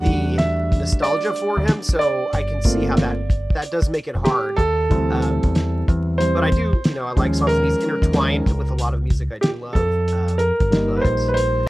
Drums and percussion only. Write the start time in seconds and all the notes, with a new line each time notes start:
0.06 kick, closed hi-hat
0.39 snare, closed hi-hat
0.72 kick, closed hi-hat
0.92 kick
1.04 closed hi-hat
1.25 closed hi-hat
1.36 closed hi-hat
1.68 snare, closed hi-hat
1.89 kick
2.01 closed hi-hat
2.33 closed hi-hat
2.64 kick, closed hi-hat
2.97 snare, closed hi-hat
3.30 kick, closed hi-hat
3.50 kick
3.62 closed hi-hat
3.82 kick, closed hi-hat
3.94 closed hi-hat
4.25 snare, closed hi-hat
4.58 kick, closed hi-hat
4.91 kick, closed hi-hat
5.22 closed hi-hat
5.43 kick, closed hi-hat
5.55 snare, closed hi-hat
5.88 kick, closed hi-hat
6.21 closed hi-hat
6.52 kick, closed hi-hat
6.73 kick
6.84 snare, closed hi-hat
7.17 kick, closed hi-hat
7.38 closed hi-hat
7.49 closed hi-hat
7.80 closed hi-hat
8.02 kick
8.13 snare, closed hi-hat
8.46 kick, closed hi-hat
8.79 closed hi-hat
9.10 kick, closed hi-hat
9.43 snare, closed hi-hat
9.75 kick, closed hi-hat
10.08 closed hi-hat
10.28 closed hi-hat
10.39 closed hi-hat
10.60 kick, closed hi-hat
10.72 snare, closed hi-hat
11.05 kick, closed hi-hat
11.37 closed hi-hat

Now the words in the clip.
the nostalgia for him, so I can see how that that does make it hard. Um, but I do, you know, I like songs, and he's intertwined with a lot of music I do love. Um, but